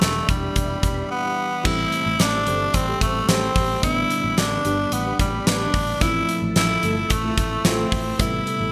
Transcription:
Already playing: E3 G3 B3 D4 G4 D5 E5 B5
0.01 E1 A3, snare, closed hi-hat
0.29 E1 G3, kick, closed hi-hat
0.56 E1, kick, closed hi-hat
0.83 E1, kick, closed hi-hat
1.11 B3
1.64 A1 E3 G3 A3 C4 E4 G4 C5 E5 A5, kick, crash
1.92 closed hi-hat
2.06 A1
2.19 A1 D4, snare, closed hi-hat, tambourine
2.47 G1 G4 A4 C5, closed hi-hat
2.74 A1 C4, kick, closed hi-hat
2.88 G4 A4 C5
3.01 A1 A3, kick, closed hi-hat
3.29 A1 C4 G4 A4 C5, snare, closed hi-hat, tambourine
3.56 A1, kick, open hi-hat
3.82 A1 D3 G3 B3 D4 E4 B4 D5 B5, kick, closed hi-hat
4.10 closed hi-hat
4.24 A1
4.37 A1 D4, snare, closed hi-hat, tambourine
4.65 G1 D4 G4 B4, closed hi-hat
4.92 A1 B3, closed hi-hat
5.06 D4 G4 B4
5.19 A1 G3, kick, closed hi-hat
5.47 A1 D4 G4 B4, snare, closed hi-hat, tambourine
5.74 A1, kick, open hi-hat
6.00 A1 F3 A3 C4 E4 A4 E5 A5, kick, closed hi-hat
6.29 closed hi-hat
6.42 A1
6.56 A1 E4, snare, closed hi-hat, tambourine
6.83 G1 A3 F4 A4, closed hi-hat
7.10 A1 A3, kick, closed hi-hat
7.24 A3 F4 A4
7.37 A1, kick, closed hi-hat
7.65 A1 A3 C4 F4 A4, snare, closed hi-hat, tambourine
7.92 A1, kick, open hi-hat
8.18 A1 C3 G3 B3 E4 G4 B5, kick, closed hi-hat
8.47 closed hi-hat
8.60 A1

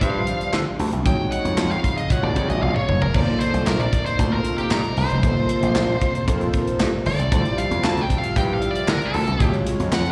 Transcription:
Already playing: C3 F3 G3 D4
0.01 G2 G3 D4 F4 C5 F5, kick, closed hi-hat
0.27 closed hi-hat
0.41 closed hi-hat
0.53 D3, snare, clap
0.79 D2, open hi-hat
0.92 C2, closed hi-hat
1.05 D#2 C#3 F#3 G#3 D#4 F#4 C#5 G5, kick, closed hi-hat
1.32 F#5, closed hi-hat
1.45 F2, closed hi-hat
1.58 F2, snare, clap
1.71 F5, closed hi-hat
1.84 kick, closed hi-hat
1.97 D#5, closed hi-hat
2.09 G#3 F4 F#4 C#5 F#5, kick, closed hi-hat
2.23 D#2 D5
2.36 F2, kick, closed hi-hat
2.49 A#1 D#5, closed hi-hat
2.62 A#1 F5, high tom
2.76 C#5, mid tom
2.88 F#1, mid tom
3.01 F1 A#4, floor tom
3.14 G1 C3 A#3 F4 A4 C5 D5, kick, crash
3.40 C5, closed hi-hat
3.54 C2, closed hi-hat
3.66 A#1 A#4, snare, clap
3.80 D5, closed hi-hat
3.93 kick, closed hi-hat
4.06 C5, closed hi-hat
4.18 D2 A#3 F4 A4 C5, kick, closed hi-hat
4.32 A#4
4.45 closed hi-hat
4.58 G4, closed hi-hat
4.71 G2 A#4, snare, clap
4.84 closed hi-hat
4.97 C2 C5, open hi-hat
5.10 F1, closed hi-hat
5.22 G1 A#3 F4 A4 B4, kick, closed hi-hat
5.30 C5
5.49 closed hi-hat
5.63 A#1, closed hi-hat
5.75 A#1, snare, clap
6.01 kick, closed hi-hat
6.15 closed hi-hat
6.28 F2 A#3 F4 A4 C5, kick, closed hi-hat
6.41 closed hi-hat
6.54 kick, closed hi-hat
6.67 closed hi-hat
6.80 G2, snare, clap
7.06 G1 D5, open hi-hat
7.19 C2, closed hi-hat
7.32 D2 C3 F3 G3 E4 F4 C5 E5, kick, closed hi-hat
7.45 closed hi-hat
7.58 F5, closed hi-hat
7.71 F2, closed hi-hat
7.84 D2 A5, snare, clap
7.97 G5, closed hi-hat
8.10 kick, closed hi-hat
8.18 F5
8.24 closed hi-hat
8.36 G2 G3 E4 F4 G4 G5, kick, closed hi-hat
8.53 F5
8.62 closed hi-hat
8.71 D5
8.75 closed hi-hat
8.88 D3 A#4, snare, clap
9.02 A4, closed hi-hat
9.14 D2, open hi-hat
9.27 C2, closed hi-hat
9.40 D#2 C#3 F#3 G#3 F4 F#4 C#5 F5, kick, closed hi-hat
9.54 closed hi-hat
9.67 closed hi-hat
9.80 F2, closed hi-hat
9.92 F2 F#5, snare, clap
10.05 closed hi-hat

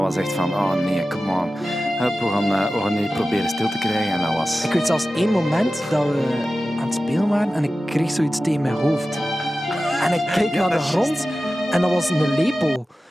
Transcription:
Already playing: D2 D3 F3
0.10 A2 C5
0.35 D3
0.60 A2 D5
0.85 D3
1.10 A2 D5
1.36 D3
1.60 F3 F5
1.86 D3
2.10 A2
2.36 D3
2.61 A2
2.87 D3
3.12 D#2 G5
3.38 D#3
3.63 G3
3.89 D#3
4.14 A#2
4.39 D#3
4.63 A#2 D#5
4.90 D#3
5.14 A#2 C5
5.41 D#3
5.66 G3
5.91 D#3
6.16 A#2 A#4
6.40 D#3
6.65 A#2
6.91 D#3
7.17 D2
7.42 D3
7.67 F3
7.92 D3
8.17 A2
8.41 D3
8.67 A2 D5
8.93 D3
9.15 A2 G5
9.43 D3
9.65 F3 F5
9.92 D3
10.16 A2
10.43 D3
10.68 A2
10.90 D3 D#5
11.18 F2
11.43 A3
11.68 C4
11.93 A3
12.18 C3
12.43 A3
12.69 C3

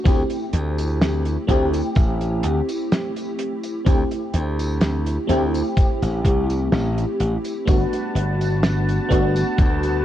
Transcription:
0.04 D2 A3 C4 E4 G4, kick, closed hi-hat, tambourine
0.30 closed hi-hat, tambourine
0.53 D2, closed hi-hat
0.78 closed hi-hat, tambourine
1.01 snare, closed hi-hat, tambourine
1.25 closed hi-hat, tambourine
1.47 D2 A3 C4 E4 G4, kick, closed hi-hat
1.73 closed hi-hat, tambourine
1.95 A1, kick, closed hi-hat, tambourine
2.21 closed hi-hat, tambourine
2.43 D2, closed hi-hat
2.69 closed hi-hat, tambourine
2.92 snare, closed hi-hat, tambourine
3.16 closed hi-hat, tambourine
3.39 closed hi-hat
3.63 closed hi-hat, tambourine
3.85 D2 A3 C4 E4 G4, kick, closed hi-hat, tambourine
4.11 closed hi-hat, tambourine
4.34 D2, closed hi-hat
4.59 closed hi-hat, tambourine
4.81 snare, closed hi-hat, tambourine
5.06 closed hi-hat, tambourine
5.27 D2 A3 C4 E4 G4, closed hi-hat
5.54 closed hi-hat, tambourine
5.77 kick, closed hi-hat, tambourine
6.02 A1, closed hi-hat, tambourine
6.24 C2, kick, closed hi-hat
6.50 closed hi-hat, tambourine
6.72 A1, snare, closed hi-hat, tambourine
6.98 closed hi-hat, tambourine
7.20 A1, closed hi-hat
7.45 closed hi-hat, tambourine
7.66 G1 G3 A3 B3 D4 F#4 B4 F#5 A5, kick, closed hi-hat, tambourine
7.93 closed hi-hat, tambourine
8.15 G1, closed hi-hat
8.41 closed hi-hat, tambourine
8.63 snare, closed hi-hat, tambourine
8.89 closed hi-hat, tambourine
9.09 G1 A3 B3 D4 F#4, kick, closed hi-hat
9.36 closed hi-hat, tambourine
9.58 D2, kick, closed hi-hat, tambourine
9.83 closed hi-hat, tambourine

